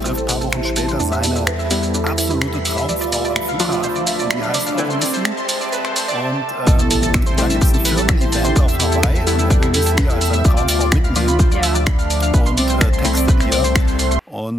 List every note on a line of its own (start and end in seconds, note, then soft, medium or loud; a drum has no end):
0.00 0.98 A1 medium
0.00 0.99 G3 medium
0.00 0.98 A3 medium
0.00 0.99 C4 loud
0.00 0.43 E4 loud
0.00 2.85 G4 medium
0.00 0.98 C5 medium
0.00 6.63 E5 medium
0.00 0.98 A5 medium
0.00 riser medium
0.05 0.10 G4 medium
0.05 shaker soft
0.17 0.24 A4 medium
0.17 shaker soft
0.29 0.33 B4 medium
0.29 open hi-hat loud
0.29 shaker medium
0.41 0.48 A4 medium
0.41 shaker soft
0.52 1.14 E4 loud
0.52 0.57 E5 medium
0.52 finger snap loud
0.52 shaker soft
0.65 0.72 C5 medium
0.65 shaker soft
0.76 0.84 A5 medium
0.76 open hi-hat loud
0.76 shaker medium
0.88 0.93 C5 medium
0.88 shaker soft
1.00 2.87 E2 medium
1.00 1.04 D4 medium
1.00 2.87 B4 medium
1.00 2.87 B5 medium
1.00 shaker soft
1.12 1.19 E5 medium
1.12 shaker soft
1.23 1.28 E4 medium
1.23 2.80 A4 loud
1.23 open hi-hat loud
1.23 shaker medium
1.36 1.43 E4 medium
1.36 shaker soft
1.47 1.52 B4 medium
1.47 finger snap loud
1.47 shaker soft
1.59 1.66 E5 medium
1.59 shaker soft
1.71 2.88 G3 medium
1.71 2.87 B3 medium
1.71 2.87 E4 medium
1.71 1.78 E5 medium
1.71 open hi-hat loud
1.71 shaker medium
1.83 1.87 E4 medium
1.83 shaker soft
1.94 1.99 D4 medium
1.94 shaker soft
2.07 2.11 E4 medium
2.07 finger snap soft
2.07 shaker soft
2.18 2.22 E4 medium
2.18 open hi-hat loud
2.18 shaker medium
2.30 2.37 E4 medium
2.30 shaker soft
2.41 2.46 B4 medium
2.41 finger snap loud
2.41 shaker soft
2.54 2.61 E4 medium
2.54 shaker soft
2.65 2.73 E5 medium
2.65 open hi-hat loud
2.65 shaker medium
2.77 2.88 E5 medium
2.77 shaker soft
2.89 4.76 D2 medium
2.89 4.76 F3 medium
2.89 3.51 F4 loud
2.89 2.93 D5 medium
2.89 4.76 D5 medium
2.89 4.76 A5 medium
2.89 shaker soft
3.01 3.08 D5 medium
3.01 shaker soft
3.12 3.17 D5 medium
3.12 open hi-hat loud
3.12 shaker medium
3.25 3.32 D5 medium
3.25 shaker soft
3.36 3.41 B5 medium
3.36 finger snap loud
3.36 shaker soft
3.48 3.55 F5 medium
3.48 shaker soft
3.60 4.77 F3 medium
3.60 4.77 D4 medium
3.60 4.76 F4 loud
3.60 4.21 F4 loud
3.60 3.67 D6 medium
3.60 open hi-hat loud
3.60 shaker medium
3.72 3.82 B5 medium
3.72 shaker soft
3.83 3.88 C5 medium
3.83 shaker soft
3.96 4.03 D5 medium
3.96 shaker soft
4.07 4.12 E5 medium
4.07 open hi-hat loud
4.07 shaker medium
4.19 4.26 D5 medium
4.19 shaker soft
4.30 4.92 D4 loud
4.30 4.35 B5 medium
4.30 finger snap loud
4.30 shaker soft
4.43 4.50 F5 medium
4.43 shaker soft
4.54 4.62 D6 medium
4.54 open hi-hat loud
4.54 shaker medium
4.66 4.71 F5 medium
4.66 shaker soft
4.78 6.20 C2 medium
4.78 4.92 A3 medium
4.78 4.92 C4 medium
4.78 4.92 E4 loud
4.78 6.65 G4 medium
4.78 4.82 B4 medium
4.78 6.65 C5 medium
4.78 6.65 A5 medium
4.78 shaker soft
4.90 4.97 C6 medium
4.90 shaker soft
5.01 6.20 C4 loud
5.01 5.06 D5 medium
5.01 open hi-hat loud
5.01 shaker medium
5.14 5.21 C5 medium
5.14 shaker soft
5.25 5.30 A5 medium
5.25 finger snap loud
5.25 shaker soft
5.37 5.44 C6 medium
5.37 shaker soft
5.49 5.56 C6 medium
5.49 open hi-hat loud
5.49 shaker medium
5.61 5.65 D5 medium
5.61 shaker soft
5.72 5.77 B4 medium
5.72 shaker soft
5.85 5.89 C5 medium
5.85 finger snap soft
5.85 shaker soft
5.96 6.03 C5 medium
5.96 open hi-hat loud
5.96 shaker medium
6.08 6.19 D5 loud
6.08 shaker soft
6.67 8.54 A1 medium
6.67 8.54 C4 medium
6.67 7.29 E4 loud
6.67 10.41 G4 medium
6.67 8.54 A4 medium
6.67 6.71 A4 medium
6.67 10.41 E5 medium
6.67 10.41 G5 medium
6.67 6.71 A5 medium
6.67 kick loud
6.67 impact medium
6.67 shaker medium
6.79 6.86 A4 medium
6.79 6.86 A5 medium
6.79 shaker soft
6.91 6.95 A4 medium
6.91 6.95 A5 medium
6.91 open hi-hat loud
6.91 shaker medium
7.03 7.10 A4 medium
7.03 7.10 A5 medium
7.03 shaker soft
7.14 7.19 E5 medium
7.14 7.19 E6 medium
7.14 finger snap loud
7.14 kick loud
7.14 shaker medium
7.26 7.33 C5 medium
7.26 7.33 C6 medium
7.26 shaker soft
7.38 8.55 G3 medium
7.38 8.55 A3 medium
7.38 8.55 C4 loud
7.38 7.99 E4 loud
7.38 7.45 A5 medium
7.38 7.45 A6 medium
7.38 open hi-hat medium
7.38 shaker medium
7.50 7.60 E5 medium
7.50 7.60 E6 medium
7.50 shaker soft
7.61 7.66 G4 medium
7.61 7.66 G5 medium
7.61 kick loud
7.61 shaker medium
7.74 7.81 A4 medium
7.74 7.81 A5 medium
7.74 shaker soft
7.85 7.90 B4 medium
7.85 7.89 B5 medium
7.85 open hi-hat loud
7.85 shaker medium
7.97 8.04 A4 medium
7.97 8.04 A5 medium
7.97 shaker soft
8.09 8.70 E4 loud
8.09 8.13 E5 medium
8.09 8.13 E6 medium
8.09 finger snap loud
8.09 kick loud
8.09 shaker medium
8.21 8.28 C5 medium
8.21 8.28 C6 medium
8.21 shaker soft
8.32 8.40 A5 medium
8.32 8.40 A6 medium
8.32 open hi-hat medium
8.32 shaker medium
8.45 8.49 C5 medium
8.45 8.49 C6 medium
8.45 shaker soft
8.56 10.43 E2 medium
8.56 10.43 B3 medium
8.56 8.60 D4 medium
8.56 8.60 D5 medium
8.56 kick loud
8.56 shaker medium
8.68 8.75 E5 medium
8.68 8.75 E6 medium
8.68 shaker soft
8.80 8.84 E4 medium
8.80 10.36 A4 loud
8.80 8.84 E5 medium
8.80 open hi-hat loud
8.80 shaker medium
8.92 8.99 E4 medium
8.92 8.99 E5 medium
8.92 shaker soft
9.03 9.08 B4 medium
9.03 9.08 B5 medium
9.03 finger snap loud
9.03 kick loud
9.03 shaker medium
9.15 9.22 E5 medium
9.15 9.22 E6 medium
9.15 shaker soft
9.27 10.43 G3 medium
9.27 10.43 B3 medium
9.27 10.43 E4 medium
9.27 9.34 E5 medium
9.27 9.34 E6 medium
9.27 open hi-hat loud
9.27 shaker medium
9.39 9.43 E4 medium
9.39 9.43 E5 medium
9.39 shaker soft
9.50 9.55 D4 medium
9.50 9.55 D5 medium
9.50 kick loud
9.50 shaker medium
9.62 9.67 E4 medium
9.62 9.67 E5 medium
9.62 finger snap soft
9.62 shaker soft
9.74 9.78 E4 medium
9.74 9.78 E5 medium
9.74 open hi-hat loud
9.74 shaker medium
9.86 9.93 E4 medium
9.86 9.93 E5 medium
9.86 shaker soft
9.97 10.02 B4 medium
9.97 finger snap loud
9.97 kick loud
9.97 shaker medium
10.10 10.17 E4 medium
10.10 10.17 E5 medium
10.10 shaker soft
10.21 10.28 E5 medium
10.21 10.28 E6 medium
10.21 open hi-hat loud
10.21 shaker medium
10.33 10.44 E5 medium
10.33 10.44 E6 medium
10.33 shaker soft
10.45 12.32 D2 medium
10.45 12.32 F3 medium
10.45 12.32 A3 medium
10.45 11.06 F4 loud
10.45 12.32 D5 medium
10.45 10.49 D5 medium
10.45 12.32 E5 medium
10.45 10.49 D6 medium
10.45 kick loud
10.45 shaker medium
10.57 10.64 D5 medium
10.57 10.64 D6 medium
10.57 shaker soft
10.68 10.73 D5 medium
10.68 10.73 D6 medium
10.68 open hi-hat loud
10.68 shaker medium
10.81 10.88 D5 medium
10.81 10.88 D6 medium
10.81 shaker soft
10.92 10.96 B5 medium
10.92 finger snap loud
10.92 kick loud
10.92 shaker medium
11.04 11.11 F5 medium
11.04 11.11 F6 medium
11.04 shaker soft
11.16 12.32 F3 medium
11.16 12.32 D4 medium
11.16 12.32 F4 loud
11.16 11.77 F4 loud
11.16 11.23 D6 medium
11.16 open hi-hat loud
11.16 shaker medium
11.28 11.38 B5 medium
11.28 shaker soft
11.39 11.44 C5 medium
11.39 11.44 C6 medium
11.39 kick loud
11.39 shaker medium
11.52 11.58 D5 medium
11.52 11.58 D6 medium
11.52 shaker soft
11.63 11.67 E5 medium
11.63 11.67 E6 medium
11.63 open hi-hat loud
11.63 shaker medium
11.75 11.82 D5 medium
11.75 11.82 D6 medium
11.75 shaker soft
11.87 12.48 D4 loud
11.87 11.91 B5 medium
11.87 finger snap loud
11.87 kick loud
11.87 shaker medium
11.99 12.06 F5 medium
11.99 12.06 F6 medium
11.99 shaker soft
12.10 12.18 D6 medium
12.10 open hi-hat medium
12.10 shaker medium
12.22 12.27 F5 medium
12.22 12.27 F6 medium
12.22 shaker soft
12.34 14.19 C2 medium
12.34 14.19 A3 medium
12.34 14.19 G4 medium
12.34 12.38 B4 medium
12.34 14.19 C5 medium
12.34 14.19 E5 medium
12.34 12.38 B5 medium
12.34 kick loud
12.34 shaker medium
12.46 12.53 C6 medium
12.46 shaker soft
12.57 14.14 C4 loud
12.57 12.62 D5 medium
12.57 12.62 D6 medium
12.57 open hi-hat loud
12.57 shaker medium
12.70 12.77 C5 medium
12.70 12.77 C6 medium
12.70 shaker soft
12.81 12.85 A5 medium
12.81 12.86 A6 medium
12.81 finger snap loud
12.81 kick loud
12.81 shaker medium
12.93 13.00 C6 medium
12.93 shaker soft
13.05 14.19 A3 medium
13.05 14.19 C4 medium
13.05 14.19 E4 medium
13.05 13.12 C6 medium
13.05 open hi-hat medium
13.05 shaker medium
13.17 13.21 D5 medium
13.17 13.21 D6 medium
13.17 shaker soft
13.28 13.33 B4 medium
13.28 13.33 B5 medium
13.28 kick loud
13.28 shaker medium
13.40 13.45 C5 medium
13.40 13.45 C6 medium
13.40 finger snap soft
13.40 shaker soft
13.52 13.56 D5 medium
13.52 13.56 D6 medium
13.52 open hi-hat loud
13.52 shaker medium
13.64 13.71 C5 medium
13.64 13.71 C6 medium
13.64 shaker soft
13.75 13.80 A5 medium
13.75 13.80 A6 medium
13.75 finger snap loud
13.75 kick loud
13.75 shaker medium
13.88 13.95 C5 medium
13.88 13.95 C6 medium
13.88 shaker soft
13.99 14.06 C6 medium
13.99 open hi-hat loud
13.99 shaker medium
14.11 14.19 C6 medium
14.11 shaker soft